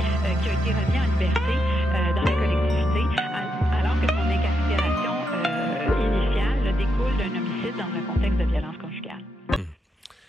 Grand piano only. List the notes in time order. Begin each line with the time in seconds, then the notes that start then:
Already playing: D3 D4 E4 F4 G4 C5
2.22 D3 A#3 D4
2.27 F#4 C5
5.85 G3 D4 F4
5.90 A4 A#4 C5
9.49 F3 C4 D4